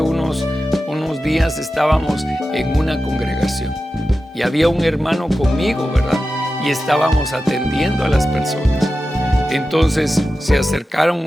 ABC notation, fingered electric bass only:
X:1
M:4/4
L:1/16
Q:"Swing 16ths" 1/4=89
K:Clyd
V:1 name="Fingered electric bass" clef=bass
C,,6 z C,, z3 E,, D,,2 z B,,, | C,,6 z A,,, z3 G,,, A,,,2 z B,,, | C,,2 z8 z3 D,, C,,2 | D,,2 z C,, z2 B,,,2 z2 A,,,4 G,,,2 |]